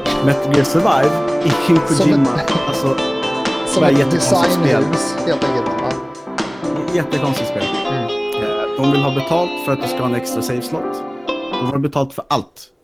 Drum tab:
HH |x-x-x-xxx-x-x-x-|x-x-x-xxx-xxx-x-|x-x-x-xxx-x-----|x-x-x-x-x-xx----|
CP |----x-------x---|----x-------x---|----x-----------|----x-----------|
SD |----o------oo---|----o-------o---|----o------oo---|----o------oo-oo|
T2 |----------------|----------------|--------------o-|----------------|
FT |------oo--o-----|------oo--o-----|------oo--o----o|-------o--------|
BD |o---o---o---o-o-|----o---o---o---|o---o---o---o---|o---o---o---o---|

HH |----------------|----------------|
CP |----------------|----------------|
SD |----------------|----------------|
T2 |----------------|----------------|
FT |----------------|----------------|
BD |----------------|----------------|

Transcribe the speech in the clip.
Metal Gear Survive, ingen Som Kojima, alltså Som ett spel. designhus helt enkelt. Ja. ja, jättekonstigt spel. Mm. Eh, de vill ha betalt för att du ska ha en extra save slot. De vill ha betalt för allt